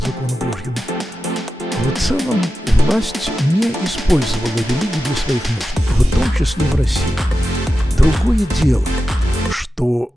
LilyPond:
<<
  \new Staff \with { instrumentName = "Supersaw synth" } { \time 4/4 \key f \major \tempo 4 = 126 <c' g'>16 r8 <f a c' g' a'>16 r8. <f a c' g' a'>16 r8 <f a c' g' a'>16 r8 <f a c' g' a'>8. | <f a e'>16 r8 <f a d' e' a'>16 r8. <f a d' e' a'>16 <f a e'>16 r8 <f a d' e' a'>16 r8. <f a d' e' a'>16 | <f a d' e' a'>16 r8 <f a d' e' a'>16 <f a d' e' a'>16 r8 <f a d' e' a'>16 <f a d' e'>16 r16 <f a d' e' a'>16 r4 r16 | <f a c' g' a'>16 r8 <f a c' g' a'>16 r8. <f a c' g' a'>16 r8 <f a c' g' a'>16 r8 <f a c' g' a'>8. |
r8. <f a c' g' a'>16 r8. <f a c' g' a'>16 r8 <f a c' g' a'>16 r8 <f a c' g' a'>8. | }
  \new Staff \with { instrumentName = "Analog synth bass" } { \clef bass \time 4/4 \key f \major f,,8. f,,16 r8. f,,8. f,,8. f,8. | d,8. d,16 r8. d,16 r8. d,16 r8. d,16 | r8. d,16 d,8. d,16 d,8 d,8 r4 | f,,8. f,,16 r8. f,,8. f,,8. f,,8. |
r8. f,,16 r8. f,,8. f,,8. f,,8. | }
  \new DrumStaff \with { instrumentName = "Drums" } \drummode { \time 4/4 <hh bd sn>8 hho16 hh16 <hh bd>16 hh16 <hho sn>16 hh16 <hh bd sn>16 hh16 hho16 <hh sn>16 <hh bd>16 hh16 <hho sn>16 hh16 | <hh bd sn>8 <hho sn>16 hh16 <hh bd sn>16 hh16 <hho sn>16 hh16 <hh bd sn>8 <hho sn>16 hh16 <hh bd sn>16 hh16 <hho sn>16 hh16 | <hh bd sn>16 sn16 <hho sn>16 <hh sn>16 <hh bd sn>16 <hh sn>16 <hho sn>16 <hh sn>16 <hh bd sn>16 <hh sn>16 <hho sn>16 <hh sn>16 \tuplet 3/2 { sn8 sn8 sn8 } | <cymc hh bd>16 <hc hh>16 hho16 hh16 <hc hh bd>16 <hh ss>16 hho16 hh16 <hh bd>16 hh16 hho16 hh16 <hc hh bd>16 <hh ss>16 hho16 hh16 |
<hh bd>16 <hc hh>16 hho16 hh16 <hc hh bd>16 hh16 hho16 hh16 <hh bd>16 hh16 hho16 <hh ss>16 <hc hh bd>16 hh16 hho16 <hh ss>16 | }
>>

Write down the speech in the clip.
закону Божьему– в целом власть не использовала религию для своих нужд, в том числе в России. Другое дело, что